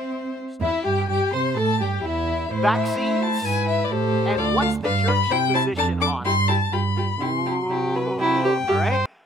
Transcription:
Already playing: C4 C5 E5
0.61 E2 E4 E5
0.84 G2 G4 G5
1.09 G2 G4 G5
1.33 C3 C5 C6
1.56 A2 A4 A5
1.80 G2 G4 G5
2.03 E2 E4 E5
2.51 A2 E4 C5
2.74 E5
2.98 A3 E5
3.22 A5
3.44 G#2 E4 B4 G#5
3.69 E5
3.84 D5
3.91 A2 G4 A4 C5
4.37 D2 F4 A4 D5
4.60 F4 A4 F5
4.84 G2 D4 B4 F5
5.07 D4 B4 B5
5.30 C3 E4 C5 G5
5.53 E4 C5 A5
5.77 F2 D4 A4 A5
6.00 D4 A4 D6
6.24 G2 E4 G4 C6
6.48 E4 G4 A5
6.72 G2 F4 G4 B5
6.96 F4 G4
7.20 C3 E4 G4 C6
7.46 E4 G4
7.70 C3 E4 G4
7.95 E4 B4
8.20 C3 E4 G5
8.44 G4 C5
8.68 G2 G4
8.91 C5

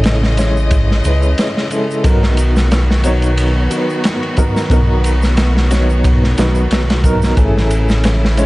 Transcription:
Already playing: A1 C#3 G#3 C#4 E4 G#4 A4 B4 D#5
0.04 snare, ride, shaker
0.23 snare
0.37 G#3 C#4 E4 C#5, snare, ride, shaker
0.57 shaker
0.71 kick, ride, shaker
0.91 snare
1.04 C#2 G#3 C#4 E4 B4, ride, shaker
1.22 shaker
1.38 snare, ride, shaker
1.57 snare
1.71 G#3 C#4 E4 A4, ride, shaker
1.91 shaker
2.03 B1 D#3 F#3 B3 D#4 F#4 A#4, kick, ride, shaker
2.23 snare
2.37 ride, shaker
2.56 snare, shaker
2.71 snare, ride, shaker
2.91 snare
3.04 F#3 B3 D#4 C#5, ride, shaker
3.22 ride, shaker
3.38 ride, shaker
3.70 F#3 B3 D#4 B4, ride, shaker
3.90 shaker
4.04 snare, ride, shaker
4.23 ride
4.37 F#3 B3 D#4 A#4, kick, ride, shaker
4.56 snare, shaker
4.70 B1 F#3 B3 D#4 A#4, kick, ride, shaker
5.04 ride, shaker
5.22 snare, shaker
5.37 snare, ride, shaker
5.57 snare
5.71 F#3 B3 D#4 C#5, snare, ride, shaker
5.90 shaker
6.04 kick, ride, shaker
6.24 snare
6.38 B1 F#3 B3 D#4 B4, snare, ride, shaker
6.55 shaker
6.71 B1, snare, ride, shaker
6.90 snare, ride
7.04 F#3 B3 D#4 A#4, kick, ride, shaker
7.22 snare, shaker
7.37 A1 C#3 C#4 E4 G#4 A4, kick, ride, shaker
7.57 snare
7.70 ride, shaker
7.89 snare, shaker
8.04 snare, ride, shaker
8.25 snare
8.37 G#3 C#4 E4 C#5, ride, shaker

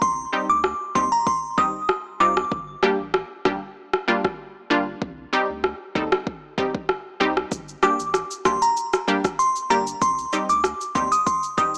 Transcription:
0.02 C2 C6, kick
0.33 G3 C4 D#4 G4
0.49 D2 D6
0.64 cross-stick
0.95 D#2 G3 C4 D#4 G4 C6, kick
1.12 A#5
1.27 C6, kick
1.58 G3 C4 D#4 G4 D#6, kick
1.89 cross-stick
2.20 C2 G3 C4 D#4 F4 D6
2.37 cross-stick
2.52 G1, kick
2.83 G3 A#3 D4 G4, cross-stick
3.00 A1
3.14 cross-stick
3.45 A#1 G3 A#3 D4 G4, kick, cross-stick
3.93 cross-stick
4.08 G3 A#3 D4 F4
4.25 kick, cross-stick
4.70 G1 G3 A#3 D4 F4
5.02 C2, kick
5.33 G3 C4 D#4 G4
5.50 D2
5.64 cross-stick
5.95 D#2 G3 C4 D#4 A4, kick
6.12 cross-stick
6.27 kick
6.58 G3 C4 D#4 G4, kick
6.75 kick
6.89 cross-stick
7.20 C2 G3 C4 D#4 G4
7.37 cross-stick
7.52 G1, kick, shaker
7.68 shaker
7.83 G3 A#3 D4 G4 D6, cross-stick, shaker
8.00 A1, shaker
8.14 cross-stick, shaker
8.31 shaker
8.45 A#1 G3 A#3 D4 G4 C6, kick, cross-stick, shaker
8.62 A#5, shaker
8.77 shaker
8.93 cross-stick, shaker
9.08 G3 A#3 D4 G4, shaker
9.24 kick, cross-stick, shaker
9.39 C6, shaker
9.56 shaker
9.70 G1 G3 A#3 D4 G4 A#5, shaker
9.87 shaker
10.02 C2 C6, kick, shaker
10.18 shaker
10.33 G3 C4 D#4 G4, shaker
10.49 D2 D6, shaker
10.64 cross-stick, shaker
10.81 shaker
10.95 D#2 G3 C4 D#4 G4 C6, kick, shaker
11.12 D#6, shaker
11.26 C6, kick, shaker
11.43 shaker
11.58 G3 C4 D#4 G4 D#6, kick, shaker
11.74 shaker

